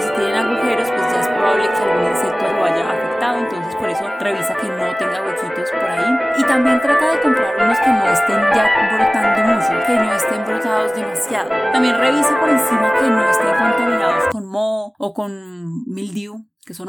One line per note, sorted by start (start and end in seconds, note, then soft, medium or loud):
0.00 0.85 D2 medium
0.00 0.38 D3 medium
0.00 0.14 D4 medium
0.00 0.14 B4 medium
0.00 0.85 B4 soft
0.00 0.14 D5 soft
0.00 0.87 F5 medium
0.00 0.88 G5 medium
0.00 0.16 F6 medium
0.05 0.10 F4 medium
0.15 0.40 F4 soft
0.15 0.39 G4 medium
0.15 0.39 B4 soft
0.15 0.39 D5 soft
0.15 0.39 F5 soft
0.15 0.39 G6 medium
0.38 1.33 B2 medium
0.38 0.63 D4 medium
0.38 0.52 F4 medium
0.38 0.63 B4 medium
0.38 0.63 D5 medium
0.38 0.43 F6 medium
0.51 0.58 E4 medium
0.51 0.63 E6 medium
0.62 0.69 D4 medium
0.62 0.87 F4 soft
0.62 0.87 B4 medium
0.62 0.87 D5 soft
0.62 0.87 F5 soft
0.62 0.74 D6 medium
0.74 1.34 B3 medium
0.74 1.34 B5 medium
0.85 1.83 D#2 medium
0.85 1.09 F#4 medium
0.85 1.09 B4 medium
0.85 0.97 B4 medium
0.85 1.09 D#5 medium
0.85 1.33 F#5 medium
0.85 1.09 F#5 medium
0.85 1.37 F#5 medium
1.10 1.38 G#4 medium
1.10 1.34 A4 soft
1.10 1.34 B4 medium
1.10 1.33 D#5 soft
1.10 1.35 D#5 soft
1.34 1.82 C#3 medium
1.34 1.84 A3 medium
1.34 1.59 F#4 medium
1.34 1.82 A4 medium
1.34 1.59 B4 medium
1.34 1.57 D#5 medium
1.34 1.81 F#5 medium
1.34 1.59 F#5 medium
1.34 1.83 A5 medium
1.58 1.83 A4 medium
1.58 1.83 B4 medium
1.58 1.83 D#5 soft
1.58 1.83 D#5 medium
1.82 2.31 D2 medium
1.82 2.32 D2 medium
1.82 2.52 B2 medium
1.82 2.20 B3 medium
1.82 2.06 E4 medium
1.82 2.06 B4 medium
1.82 2.29 B4 medium
1.82 2.06 D5 soft
1.82 2.33 E5 medium
1.82 2.06 E5 soft
1.82 2.29 G#5 medium
1.82 2.20 B5 medium
2.07 2.32 G#4 soft
2.07 2.33 B4 soft
2.07 2.32 D5 soft
2.07 2.33 D5 soft
2.20 2.26 A3 medium
2.20 2.25 A5 medium
2.31 2.82 E1 medium
2.31 2.82 E2 medium
2.31 2.57 G#3 medium
2.31 2.55 D4 soft
2.31 2.55 B4 soft
2.31 2.84 B4 soft
2.31 2.84 D5 medium
2.31 2.81 E5 medium
2.31 2.56 E5 soft
2.31 2.56 G#5 medium
2.56 2.70 E3 medium
2.56 2.82 E4 soft
2.56 2.82 G#4 soft
2.56 2.83 D5 soft
2.56 2.70 E5 medium
2.56 2.83 G#5 soft
2.70 2.83 G#3 medium
2.70 2.82 G#5 soft
2.82 3.62 A1 medium
2.82 3.62 A2 soft
2.82 3.53 C3 medium
2.82 3.31 A3 medium
2.82 3.06 C4 medium
2.82 3.06 A4 soft
2.82 3.58 A4 medium
2.82 3.06 A4 soft
2.82 3.58 C5 soft
2.82 3.10 E5 medium
2.82 3.06 E5 soft
2.82 3.33 A5 medium
2.90 2.98 A2 soft
2.99 3.06 A2 soft
3.07 3.13 A2 soft
3.07 3.33 E4 soft
3.07 3.32 C5 soft
3.07 3.33 C5 soft
3.07 3.33 A5 soft
3.14 3.21 A2 soft
3.22 3.29 A2 soft
3.30 3.36 A2 soft
3.30 3.57 C4 soft
3.30 3.57 A4 soft
3.30 3.58 A4 soft
3.30 3.58 E5 soft
3.30 3.59 B5 medium
3.38 3.44 A2 medium
3.45 3.52 A2 medium
3.53 3.60 A2 medium
3.57 3.67 A2 medium
3.57 3.81 E4 soft
3.57 3.82 C5 soft
3.57 3.82 A5 medium
3.57 3.82 A5 soft
3.68 3.76 A2 medium
3.82 3.90 A1 medium
3.82 3.90 A2 medium
3.82 3.90 C4 soft
3.82 3.90 E4 medium
3.82 3.90 A4 medium
3.82 3.93 E5 medium
3.82 3.88 E5 medium
3.94 4.06 G5 medium
3.94 4.00 G5 medium
4.06 4.15 A1 medium
4.06 4.15 A2 medium
4.06 4.14 C4 soft
4.06 4.14 E4 soft
4.06 4.14 A4 soft
4.06 4.32 F5 medium
4.06 4.15 F5 medium
4.30 4.38 A1 medium
4.30 4.39 A2 medium
4.30 4.38 C4 medium
4.30 4.38 E4 soft
4.30 4.39 A4 medium
4.30 4.54 E5 medium
4.54 4.63 A1 medium
4.54 4.62 A2 medium
4.54 4.63 C4 medium
4.54 4.63 E4 medium
4.54 4.63 A4 soft
4.54 4.60 D5 medium
4.54 4.67 D5 medium
4.67 4.79 C5 medium
4.67 4.80 C5 medium
4.78 4.87 F1 medium
4.78 4.86 F2 medium
4.78 4.86 C4 medium
4.78 4.86 F4 medium
4.78 4.87 A4 soft
4.78 5.03 E5 medium
4.78 5.02 E5 medium
5.01 5.10 F1 medium
5.01 5.10 F2 medium
5.01 5.09 C4 soft
5.01 5.10 F4 soft
5.01 5.11 A4 medium
5.01 5.17 D5 medium
5.01 5.14 D5 medium
5.14 5.26 C5 medium
5.14 5.25 C5 medium
5.25 5.34 F1 medium
5.25 5.34 F2 medium
5.25 5.33 C4 medium
5.25 5.33 F4 medium
5.25 5.34 A4 medium
5.25 5.37 B4 medium
5.25 5.38 B4 medium
5.38 5.43 A4 medium
5.38 5.50 A4 medium
5.49 5.57 F1 medium
5.49 5.57 F2 medium
5.49 5.58 C4 soft
5.49 5.58 F4 soft
5.49 5.57 A4 soft
5.49 5.74 C5 medium
5.49 5.59 C5 medium
5.72 5.81 G#1 medium
5.72 5.81 G#2 medium
5.72 5.81 B3 medium
5.72 5.81 E4 medium
5.72 5.80 B4 medium
5.72 5.88 E5 medium
5.72 5.85 E5 medium
5.85 5.97 G#5 medium
5.85 5.96 G#5 medium
5.96 6.05 G#1 medium
5.96 6.04 G#2 medium
5.96 6.04 B3 soft
5.96 6.04 E4 soft
5.96 6.04 B4 soft
5.96 6.20 F5 medium
5.96 6.21 F5 medium
6.19 6.28 G#1 medium
6.19 6.28 G#2 medium
6.19 6.27 B3 medium
6.19 6.27 E4 medium
6.19 6.28 B4 medium
6.19 6.44 E5 medium
6.19 6.28 E5 medium
6.42 6.51 G#1 medium
6.42 6.50 G#2 medium
6.42 6.50 B3 medium
6.42 6.50 E4 soft
6.42 6.51 B4 medium
6.42 6.53 D5 medium
6.42 6.48 D5 medium
6.54 6.59 C5 medium
6.54 6.66 C5 medium
6.65 6.74 A1 medium
6.65 6.74 A2 medium
6.65 6.73 C4 medium
6.65 6.73 E4 medium
6.65 6.73 A4 medium
6.65 6.76 E5 loud
6.65 6.74 E5 medium
6.87 6.97 A1 medium
6.87 6.96 A2 medium
6.87 6.97 C4 soft
6.87 6.97 E4 medium
6.87 6.97 A4 medium
6.87 7.00 D5 medium
6.87 6.94 D5 medium
7.00 7.12 C5 medium
7.12 7.20 A1 medium
7.12 7.20 A2 medium
7.12 7.21 C4 medium
7.12 7.20 E4 medium
7.12 7.20 A4 medium
7.12 7.17 B4 medium
7.12 7.24 B4 medium
7.23 7.28 A4 medium
7.23 7.35 A4 medium
7.35 7.44 A1 medium
7.35 7.43 A2 medium
7.35 7.43 C4 medium
7.35 7.43 E4 medium
7.35 7.44 A4 medium
7.35 7.44 C5 medium
7.35 7.46 C5 medium
7.58 7.67 F1 medium
7.58 7.66 F2 medium
7.58 7.66 C4 medium
7.58 7.67 A4 medium
7.58 7.67 C5 medium
7.58 7.63 F5 medium
7.58 7.73 F5 loud
7.71 7.82 A5 medium
7.71 7.84 A5 loud
7.81 7.90 F1 medium
7.81 7.89 F2 medium
7.81 7.90 C4 medium
7.81 7.90 A4 medium
7.81 7.90 C5 medium
7.81 8.05 G5 medium
7.81 8.07 G5 loud
8.04 8.13 D2 medium
8.04 8.12 D4 medium
8.04 8.12 A4 medium
8.04 8.13 B4 medium
8.04 8.28 F5 medium
8.04 8.30 F5 medium
8.28 8.36 D2 medium
8.28 8.36 D4 medium
8.28 8.36 A4 medium
8.28 8.36 B4 medium
8.28 8.40 E5 medium
8.40 8.52 D5 medium
8.40 8.51 D5 medium
8.51 8.60 E1 medium
8.51 8.59 E2 medium
8.51 8.59 D4 medium
8.51 8.59 E4 medium
8.51 8.59 B4 medium
8.51 8.63 G#5 loud
8.51 8.64 G#5 medium
8.63 8.75 B5 medium
8.63 8.77 B5 loud
8.75 8.83 E1 medium
8.75 8.83 E2 medium
8.75 8.83 D4 medium
8.75 8.83 E4 medium
8.75 8.83 B4 medium
8.75 8.83 A5 medium
8.75 9.00 A5 loud
8.98 9.07 A1 medium
8.98 9.08 A2 medium
8.98 9.07 C4 medium
8.98 9.07 E4 medium
8.98 9.06 A4 medium
8.98 9.22 G5 medium
8.98 9.07 G5 medium
9.22 9.31 A1 medium
9.22 9.31 A2 medium
9.22 9.30 C4 medium
9.22 9.31 E4 medium
9.22 9.31 A4 medium
9.22 9.35 F5 loud
9.22 9.28 F5 medium
9.34 9.39 E5 medium
9.34 9.46 E5 medium
9.46 9.55 C2 medium
9.46 9.55 C4 medium
9.46 9.55 E4 medium
9.46 9.54 A4 medium
9.46 9.52 E5 medium
9.46 9.53 E5 loud
9.60 9.72 G5 medium
9.60 9.73 G5 medium
9.71 9.80 C2 medium
9.71 9.79 C4 medium
9.71 9.79 E4 medium
9.71 9.80 A4 medium
9.71 9.96 F5 medium
9.96 10.04 D2 medium
9.96 10.05 D2 medium
9.96 10.04 A#3 medium
9.96 10.05 F4 medium
9.96 10.04 A#4 medium
9.96 10.02 E5 medium
9.96 10.09 E5 medium
10.09 10.21 D5 medium
10.21 10.30 D2 medium
10.21 10.29 A#3 medium
10.21 10.29 F4 medium
10.21 10.29 A#4 medium
10.21 10.48 C5 medium
10.21 10.34 C5 medium
10.47 10.56 E1 medium
10.47 10.56 E2 medium
10.47 10.56 E2 soft
10.47 10.56 B3 medium
10.47 10.57 E4 medium
10.47 10.55 G#4 medium
10.47 11.24 B4 medium
10.47 11.25 B4 medium
10.57 10.64 E2 soft
10.65 10.72 E2 soft
10.73 10.82 E1 medium
10.73 10.80 E2 soft
10.73 10.82 E2 medium
10.73 10.82 B3 soft
10.73 10.82 E4 soft
10.73 10.82 G#4 medium
10.82 10.88 E2 soft
10.89 10.96 E2 soft
10.97 11.08 E1 medium
10.97 11.04 E2 medium
10.97 11.09 E2 medium
10.97 11.08 D4 medium
10.97 11.08 G#4 medium
11.06 11.12 E2 medium
11.14 11.20 E2 medium
11.22 11.28 E2 medium
11.26 11.34 E1 medium
11.26 11.34 E2 medium
11.26 11.36 E2 medium
11.26 11.34 C4 medium
11.26 11.34 G#4 soft
11.37 11.44 E2 medium
11.50 11.59 A1 medium
11.50 11.55 E3 medium
11.50 11.95 A3 medium
11.50 13.36 C4 medium
11.50 11.59 C4 medium
11.50 11.59 E4 medium
11.50 13.36 A4 medium
11.50 11.59 A4 medium
11.50 11.96 C5 medium
11.50 11.62 E5 medium
11.50 11.56 E5 medium
11.50 11.96 A5 medium
11.62 11.75 G3 medium
11.62 11.74 G5 medium
11.62 11.76 G5 medium
11.74 11.83 A1 medium
11.74 11.83 F3 medium
11.74 11.83 C4 medium
11.74 11.83 E4 medium
11.74 11.83 A4 soft
11.74 11.98 F5 medium
11.98 12.07 A1 medium
11.98 12.22 E3 medium
11.98 12.45 A3 medium
11.98 12.06 C4 medium
11.98 12.06 E4 medium
11.98 12.07 A4 medium
11.98 12.45 C5 medium
11.98 12.09 E5 medium
11.98 12.23 E5 medium
11.98 12.45 A5 medium
12.22 12.30 A1 medium
12.22 12.35 D3 medium
12.22 12.30 C4 medium
12.22 12.30 E4 medium
12.22 12.31 A4 medium
12.22 12.27 D5 medium
12.22 12.37 D5 medium
12.34 12.39 C3 medium
12.34 12.39 C5 medium
12.34 12.46 C5 medium
12.46 12.54 F1 medium
12.46 12.70 E3 medium
12.46 13.41 A3 medium
12.46 12.54 C4 medium
12.46 12.55 F4 medium
12.46 12.56 A4 medium
12.46 13.38 C5 medium
12.46 12.54 E5 medium
12.46 12.58 E5 medium
12.46 13.42 A5 medium
12.70 12.78 F1 medium
12.70 12.82 D3 medium
12.70 12.78 C4 medium
12.70 12.78 F4 medium
12.70 12.80 A4 medium
12.70 12.74 D5 medium
12.70 12.82 D5 medium
12.81 12.93 C3 medium
12.81 12.93 C5 medium
12.93 13.01 F1 medium
12.93 13.05 B2 medium
12.93 13.02 C4 medium
12.93 13.02 F4 medium
12.93 13.02 A4 medium
12.93 13.05 B4 medium
12.93 12.99 B4 medium
13.05 13.10 A2 medium
13.05 13.09 A4 medium
13.05 13.16 A4 medium
13.16 13.25 F1 medium
13.16 13.25 C3 medium
13.16 13.25 C4 soft
13.16 13.25 F4 medium
13.16 13.26 A4 medium
13.16 13.40 C5 medium
13.16 13.42 C5 medium
13.39 13.48 G#1 medium
13.39 13.86 E3 medium
13.39 13.45 E3 medium
13.39 13.49 B3 medium
13.39 14.32 B3 medium
13.39 13.49 E4 medium
13.39 14.32 E4 medium
13.39 13.86 B4 medium
13.39 13.49 B4 medium
13.39 13.44 E5 medium
13.39 13.54 E5 medium
13.39 13.86 B5 medium
13.51 13.57 G#3 medium
13.51 13.63 G#5 medium
13.51 13.62 G#5 medium
13.63 13.72 G#1 medium
13.63 13.72 F3 medium
13.63 13.72 B3 medium
13.63 13.72 E4 medium
13.63 13.72 B4 medium
13.63 13.88 F5 medium
13.63 13.87 F5 medium
13.86 13.95 G#1 medium
13.86 14.32 E3 medium
13.86 14.10 E3 medium
13.86 13.95 B3 medium
13.86 13.95 E4 medium
13.86 14.32 B4 medium
13.86 13.95 B4 medium
13.86 14.10 E5 medium
13.86 14.12 E5 medium
13.86 14.32 B5 medium
14.10 14.18 G#1 medium
14.10 14.22 D3 medium
14.10 14.18 B3 medium
14.10 14.18 E4 medium
14.10 14.18 B4 medium
14.10 14.15 D5 medium
14.10 14.22 D5 medium
14.21 14.32 C3 medium
14.21 14.26 C5 medium
14.21 14.28 C5 medium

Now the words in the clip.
si tienen agujeros, pues ya es probable que algún insecto lo haya afectado, entonces por eso revisa que no tenga huequitos por ahí. Y también trata de comprar unos que no estén ya brotando mucho y que no estén brotados demasiado. También revisa por encima que no estén contaminados con moho o con mildew, que son